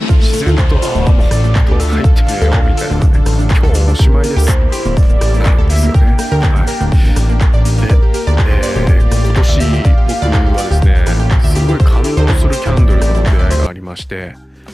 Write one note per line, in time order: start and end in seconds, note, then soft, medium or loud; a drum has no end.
0.09 0.19 D2 loud
0.09 7.86 D3 medium
0.09 3.96 D4 medium
0.09 3.96 F4 medium
0.09 0.16 F4 loud
0.09 0.54 A4 medium
0.09 3.96 A4 medium
0.09 kick loud
0.09 downlifter medium
0.09 shaker medium
0.22 0.28 A3 medium
0.33 0.40 A3 medium
0.33 open hi-hat loud
0.33 shaker medium
0.46 0.78 D2 medium
0.46 0.53 F4 medium
0.46 shaker soft
0.58 0.65 A3 medium
0.58 1.08 C5 medium
0.58 kick loud
0.58 clap loud
0.58 shaker medium
0.71 0.77 A3 medium
0.82 0.89 F4 loud
0.82 open hi-hat loud
0.82 shaker medium
0.95 1.26 D1 loud
0.95 1.01 A3 medium
0.95 shaker soft
1.06 1.14 A3 medium
1.06 1.30 D5 loud
1.06 kick loud
1.06 shaker soft
1.20 1.26 A3 medium
1.20 shaker soft
1.31 1.63 A1 loud
1.31 1.81 D5 loud
1.31 cross-stick medium
1.31 open hi-hat loud
1.31 shaker loud
1.44 1.50 A3 medium
1.44 shaker soft
1.55 1.62 A3 medium
1.55 kick loud
1.55 clap loud
1.55 shaker soft
1.68 2.00 D2 medium
1.68 1.74 G4 medium
1.80 1.87 A3 medium
1.80 2.06 E5 loud
1.80 open hi-hat loud
1.80 shaker medium
1.92 1.99 A3 medium
1.92 shaker soft
2.04 2.14 D2 loud
2.04 2.11 A4 loud
2.04 3.51 F5 loud
2.04 kick loud
2.04 shaker medium
2.17 2.23 D4 medium
2.28 2.35 D4 medium
2.28 open hi-hat loud
2.28 shaker medium
2.41 2.73 D2 medium
2.41 2.48 A4 medium
2.41 shaker soft
2.52 2.60 D4 medium
2.52 kick loud
2.52 clap loud
2.52 shaker soft
2.66 2.72 D4 medium
2.77 2.84 A4 loud
2.77 open hi-hat loud
2.77 shaker loud
2.90 3.22 D1 loud
2.90 2.96 D4 medium
2.90 shaker soft
3.02 3.09 D4 medium
3.02 kick loud
3.02 shaker medium
3.14 3.21 D4 medium
3.14 shaker soft
3.26 3.58 A1 loud
3.26 cross-stick medium
3.26 open hi-hat loud
3.26 shaker medium
3.39 3.45 D4 medium
3.39 shaker soft
3.49 3.57 D4 medium
3.49 kick loud
3.49 clap loud
3.49 shaker medium
3.63 3.95 D2 medium
3.63 3.70 A4 medium
3.74 3.82 D4 medium
3.74 open hi-hat loud
3.74 shaker medium
3.88 3.94 D4 medium
3.88 shaker soft
3.99 4.09 D2 loud
3.99 11.76 A#3 medium
3.99 5.93 E4 medium
3.99 4.06 G4 loud
3.99 13.67 G4 medium
3.99 4.50 A#4 medium
3.99 kick loud
3.99 shaker medium
4.12 4.18 A#3 medium
4.24 4.31 A#3 medium
4.24 open hi-hat loud
4.24 shaker medium
4.36 4.68 D2 medium
4.36 4.43 G4 medium
4.36 shaker soft
4.48 4.55 A#3 medium
4.48 4.98 C5 medium
4.48 kick loud
4.48 clap loud
4.48 shaker medium
4.61 4.67 A#3 medium
4.72 4.79 G4 medium
4.72 open hi-hat loud
4.72 shaker medium
4.85 5.17 D1 loud
4.85 4.91 A#3 medium
4.85 shaker soft
4.97 5.04 A#3 medium
4.97 5.21 D5 loud
4.97 kick loud
4.97 shaker medium
5.09 5.16 A#3 medium
5.09 shaker soft
5.21 5.53 A1 loud
5.21 5.67 D5 loud
5.21 cross-stick medium
5.21 open hi-hat loud
5.21 shaker medium
5.34 5.40 A#3 medium
5.34 shaker soft
5.45 5.53 A#3 medium
5.45 kick loud
5.45 clap loud
5.45 shaker medium
5.59 5.90 D2 medium
5.59 5.65 A4 medium
5.70 5.77 A#3 medium
5.70 5.96 E5 loud
5.70 open hi-hat loud
5.70 shaker medium
5.83 5.89 A#3 medium
5.83 shaker soft
5.94 6.04 D2 loud
5.94 7.88 D4 medium
5.94 6.01 A#4 loud
5.94 7.41 G5 loud
5.94 kick loud
5.94 shaker medium
6.07 6.13 A#3 medium
6.19 6.26 A#3 medium
6.19 cross-stick medium
6.19 open hi-hat loud
6.19 shaker loud
6.31 6.63 D2 medium
6.31 6.38 A#4 medium
6.31 shaker soft
6.43 6.50 A#3 medium
6.43 kick loud
6.43 clap loud
6.43 shaker medium
6.56 6.62 A#3 medium
6.56 shaker soft
6.67 6.74 A#4 medium
6.67 open hi-hat loud
6.67 shaker loud
6.80 7.12 D1 loud
6.80 6.87 A#3 medium
6.80 shaker soft
6.92 6.99 A#3 medium
6.92 kick loud
6.92 shaker medium
7.05 7.11 A#3 medium
7.05 shaker soft
7.16 7.49 A1 loud
7.16 cross-stick medium
7.16 open hi-hat loud
7.16 shaker loud
7.29 7.35 A#3 medium
7.29 shaker soft
7.41 7.48 A#3 medium
7.41 kick loud
7.41 clap loud
7.41 shaker medium
7.53 7.85 A1 medium
7.53 7.60 D5 medium
7.53 shaker soft
7.65 7.72 A#3 medium
7.65 open hi-hat loud
7.65 shaker loud
7.77 7.84 A#3 medium
7.77 shaker soft
7.90 7.99 D2 loud
7.90 11.76 F4 medium
7.90 8.40 A#4 medium
7.90 7.96 D5 loud
7.90 kick loud
7.90 shaker medium
8.02 8.09 G4 medium
8.14 8.21 G4 medium
8.14 open hi-hat loud
8.14 shaker medium
8.27 8.58 D2 medium
8.27 8.33 D5 medium
8.27 shaker soft
8.38 8.45 G4 medium
8.38 8.89 C5 medium
8.38 kick loud
8.38 clap loud
8.38 shaker medium
8.51 8.57 G4 medium
8.63 8.70 D5 medium
8.63 open hi-hat loud
8.63 shaker loud
8.76 9.07 D1 loud
8.76 8.82 G4 medium
8.76 shaker soft
8.87 8.94 G4 medium
8.87 9.11 D5 loud
8.87 kick loud
8.87 shaker medium
9.00 9.06 G4 medium
9.00 shaker soft
9.11 9.44 A1 loud
9.11 9.62 D5 loud
9.11 cross-stick medium
9.11 open hi-hat loud
9.11 shaker loud
9.24 9.31 G4 medium
9.24 shaker soft
9.36 9.43 G4 medium
9.36 kick loud
9.36 clap loud
9.36 shaker soft
9.49 9.80 D2 medium
9.49 9.55 E5 loud
9.60 9.67 G4 medium
9.60 9.86 E5 loud
9.60 open hi-hat loud
9.60 shaker medium
9.73 9.79 G4 medium
9.73 shaker soft
9.85 9.94 D2 loud
9.85 9.92 D5 loud
9.85 11.31 F5 loud
9.85 kick loud
9.85 shaker medium
9.98 10.04 G4 medium
10.09 10.16 G4 medium
10.09 open hi-hat loud
10.09 shaker medium
10.22 10.53 D2 medium
10.22 10.28 D5 medium
10.22 shaker soft
10.33 10.40 G4 medium
10.33 kick loud
10.33 clap loud
10.33 shaker soft
10.46 10.53 G4 medium
10.58 10.65 D5 loud
10.58 open hi-hat medium
10.58 shaker loud
10.71 11.02 D1 loud
10.71 10.77 G4 medium
10.71 shaker soft
10.82 10.89 G4 medium
10.82 kick loud
10.82 shaker medium
10.95 11.01 G4 medium
10.95 shaker soft
11.06 11.39 A1 loud
11.06 cross-stick medium
11.06 open hi-hat loud
11.06 shaker medium
11.19 11.26 G4 medium
11.19 shaker soft
11.31 11.38 G4 medium
11.31 kick loud
11.31 clap loud
11.31 shaker soft
11.44 11.75 D2 medium
11.44 11.50 E5 medium
11.55 11.62 G4 medium
11.55 open hi-hat loud
11.55 shaker medium
11.68 11.75 G4 medium
11.68 shaker soft
11.80 11.90 D2 loud
11.80 13.67 A3 medium
11.80 13.67 C4 medium
11.80 12.30 A4 medium
11.80 11.87 C5 loud
11.80 kick loud
11.80 shaker soft
11.93 11.99 E4 medium
12.04 12.11 E4 medium
12.04 open hi-hat loud
12.04 shaker medium
12.17 12.48 D2 medium
12.17 12.23 C5 medium
12.17 shaker soft
12.28 12.36 E4 medium
12.28 12.77 C5 loud
12.28 kick loud
12.28 clap loud
12.28 shaker soft
12.42 12.48 E4 medium
12.52 12.60 C5 medium
12.52 open hi-hat loud
12.52 shaker medium
12.66 12.97 D1 loud
12.66 12.72 E4 medium
12.66 shaker soft
12.77 12.84 E4 medium
12.77 13.28 D5 loud
12.77 kick loud
12.77 shaker soft
12.90 12.96 E4 medium
12.90 shaker soft
13.02 13.34 A1 loud
13.02 cross-stick medium
13.02 open hi-hat loud
13.02 shaker medium
13.15 13.21 E4 medium
13.15 shaker soft
13.26 13.33 E4 medium
13.26 13.50 E5 loud
13.26 kick loud
13.26 clap loud
13.26 shaker soft
13.39 13.67 D2 medium
13.39 13.45 D5 medium
13.50 13.57 E4 medium
13.50 13.67 C5 loud
13.50 open hi-hat loud
13.50 shaker medium
13.63 13.67 E4 medium
13.63 shaker soft